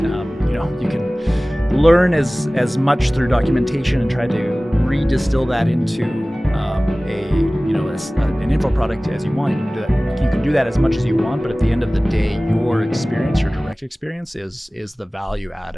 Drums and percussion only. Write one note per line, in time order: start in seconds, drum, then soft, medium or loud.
0.19 closed hi-hat medium
0.40 kick medium
0.40 closed hi-hat medium
0.62 closed hi-hat medium
0.84 snare loud
0.84 closed hi-hat medium
1.05 closed hi-hat medium
1.27 kick loud
1.27 closed hi-hat medium
1.49 closed hi-hat medium
1.59 kick medium
1.70 snare loud
1.70 closed hi-hat medium
1.81 kick medium
1.91 closed hi-hat medium
2.13 closed hi-hat medium
2.35 closed hi-hat medium
2.47 snare soft
2.56 snare loud
2.56 closed hi-hat medium
2.78 closed hi-hat medium
2.89 closed hi-hat medium
3.00 kick loud
3.00 closed hi-hat medium
3.21 closed hi-hat medium
3.32 kick medium
3.43 snare loud
3.43 closed hi-hat medium
3.65 closed hi-hat medium
3.86 kick medium
3.86 closed hi-hat medium
4.08 closed hi-hat medium
4.29 snare loud
4.29 closed hi-hat medium
4.51 closed hi-hat medium
4.72 kick medium
4.72 closed hi-hat medium
4.94 closed hi-hat medium
5.05 kick medium
5.15 snare loud
5.15 closed hi-hat medium
5.26 kick medium
5.36 closed hi-hat medium
5.58 closed hi-hat medium
5.80 closed hi-hat medium
5.92 snare soft
6.01 snare loud
6.01 closed hi-hat medium
6.23 closed hi-hat medium
6.34 closed hi-hat medium
6.45 kick medium
6.45 closed hi-hat medium
6.66 closed hi-hat medium
6.66 tambourine medium
6.77 kick medium
6.77 tambourine soft
6.87 snare loud
6.87 closed hi-hat medium
6.87 tambourine medium
7.00 tambourine soft
7.09 closed hi-hat medium
7.09 tambourine medium
7.30 kick medium
7.30 closed hi-hat medium
7.43 tambourine soft
7.52 closed hi-hat medium
7.52 tambourine medium
7.64 snare soft
7.74 snare loud
7.74 closed hi-hat medium
7.74 tambourine medium
7.85 tambourine medium
7.95 closed hi-hat medium
8.17 kick loud
8.17 closed hi-hat medium
8.38 closed hi-hat medium
8.38 tambourine medium
8.49 kick medium
8.49 tambourine soft
8.60 snare loud
8.60 closed hi-hat medium
8.60 tambourine medium
8.71 kick medium
8.71 tambourine soft
8.81 closed hi-hat medium
8.81 tambourine medium
9.04 closed hi-hat medium
9.13 tambourine soft
9.24 closed hi-hat medium
9.24 tambourine medium
9.46 snare loud
9.46 closed hi-hat medium
9.46 tambourine medium
9.57 tambourine medium
9.67 closed hi-hat medium
9.78 closed hi-hat medium
9.89 kick loud
9.89 closed hi-hat medium
10.11 closed hi-hat medium
10.11 tambourine medium
10.21 kick medium
10.21 tambourine soft
10.32 snare loud
10.32 closed hi-hat medium
10.32 tambourine medium
10.44 tambourine soft
10.54 closed hi-hat medium
10.54 tambourine medium
10.75 kick medium
10.75 closed hi-hat medium
10.87 tambourine soft
10.97 closed hi-hat medium
10.97 tambourine medium
11.09 snare soft
11.18 snare loud
11.18 closed hi-hat medium
11.18 tambourine medium
11.29 tambourine medium
11.40 closed hi-hat medium
11.61 kick loud
11.61 closed hi-hat medium
11.61 tambourine soft
11.72 tambourine soft
11.83 closed hi-hat medium
11.83 tambourine medium
11.94 kick medium
11.94 tambourine soft
12.05 snare loud
12.05 closed hi-hat medium
12.05 tambourine medium
12.15 kick medium
12.26 closed hi-hat medium
12.26 tambourine medium
12.48 closed hi-hat medium
12.48 tambourine soft
12.70 closed hi-hat medium
12.70 tambourine medium
12.82 snare soft
12.91 snare loud
12.91 closed hi-hat medium
12.91 tambourine loud
13.02 tambourine medium
13.13 snare medium
13.13 tambourine soft
13.24 floor tom medium
13.35 kick loud
13.35 crash loud
13.55 ride medium
13.55 tambourine medium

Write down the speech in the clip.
Um, you know, you can learn as as much through documentation and try to redistill that into um, a you know a s- uh, an info product as you want. You can do that. You can do that as much as you want, but at the end of the day, your experience, your direct experience, is is the value add.